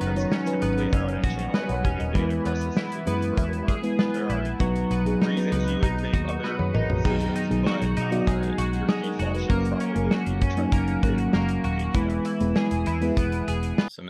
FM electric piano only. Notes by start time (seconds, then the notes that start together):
Already playing: F#3 C#4 D#4 B4
0.16 F#3 C#4 D#4 C#5
0.46 F#3 C#4 D#4 B4
1.54 D#5 G#5
1.69 C#5 F#5
2.00 A#4 D#5
2.14 G#3 B3 E4 B4
3.06 G#3 B3 E4 B4
3.82 G#3 B3 E4 B4
4.59 F#3 B3 D#4 B4
5.05 F#3 B3 D#4 G#4
5.36 F#3 B3 D#4 B4
6.59 G#4 C#5
6.74 A#4 D#5
6.90 F#4 B4
7.04 F#3 B3 D#4 G#4
7.50 F#3 B3 D#4 G#4
8.11 F#3 B3 D#4 F#4
8.88 D#4 G#4
9.04 D#4 A#4
9.35 F#4 B4
9.49 F#3 A#3 C#4 A#4
9.95 F#3 A#3 C#4 A#4
10.57 F#3 A#3 C#4 D#4
11.03 F#3 A#3 C#4 A#4
11.94 G#3 B3 E4 B4
12.40 G#3 B3 E4 B4
13.01 G#3 B3 E4 B4